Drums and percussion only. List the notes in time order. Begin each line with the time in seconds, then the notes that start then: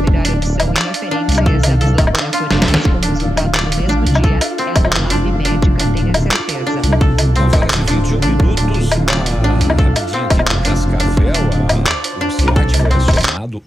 0.07 kick
0.25 closed hi-hat
0.42 closed hi-hat
0.60 closed hi-hat, low woodblock
0.77 clap
0.94 closed hi-hat
1.29 closed hi-hat
1.32 closed hi-hat
1.35 closed hi-hat, low woodblock
1.46 kick
1.63 closed hi-hat, low woodblock
1.81 closed hi-hat
1.98 kick, closed hi-hat, low woodblock
2.07 low woodblock
2.16 clap
2.33 closed hi-hat
2.51 snare
2.62 snare
2.68 closed hi-hat
2.74 snare
2.85 kick
3.03 closed hi-hat
3.20 closed hi-hat
3.37 closed hi-hat, low woodblock
3.55 clap
3.72 closed hi-hat
4.07 closed hi-hat
4.15 low woodblock
4.24 kick
4.41 closed hi-hat, low woodblock
4.58 closed hi-hat
4.76 kick, closed hi-hat, low woodblock
4.85 low woodblock
4.93 clap
5.10 closed hi-hat
5.45 closed hi-hat
5.62 kick
5.79 closed hi-hat
5.97 closed hi-hat
6.14 closed hi-hat, low woodblock
6.31 clap
6.49 closed hi-hat
6.84 closed hi-hat
6.93 low woodblock
7.01 kick
7.18 closed hi-hat, low woodblock
7.36 closed hi-hat
7.53 kick, closed hi-hat, low woodblock
7.62 low woodblock
7.70 clap
7.88 closed hi-hat
8.22 closed hi-hat
8.40 kick
8.57 closed hi-hat
8.74 closed hi-hat
8.92 closed hi-hat, low woodblock
9.09 clap
9.26 closed hi-hat
9.61 closed hi-hat
9.70 low woodblock
9.79 kick
9.96 closed hi-hat, low woodblock
10.13 closed hi-hat
10.30 kick, closed hi-hat, low woodblock
10.39 low woodblock
10.48 clap
10.65 closed hi-hat
11.00 closed hi-hat
11.17 kick
11.34 closed hi-hat
11.52 closed hi-hat
11.69 closed hi-hat, low woodblock
11.87 clap
12.04 closed hi-hat
12.39 closed hi-hat
12.48 low woodblock
12.56 kick
12.74 closed hi-hat, low woodblock
12.79 low woodblock
12.85 low woodblock
12.91 closed hi-hat
13.08 kick, closed hi-hat, low woodblock
13.11 closed hi-hat
13.13 closed hi-hat
13.16 closed hi-hat, low woodblock
13.18 closed hi-hat
13.21 closed hi-hat
13.23 clap, closed hi-hat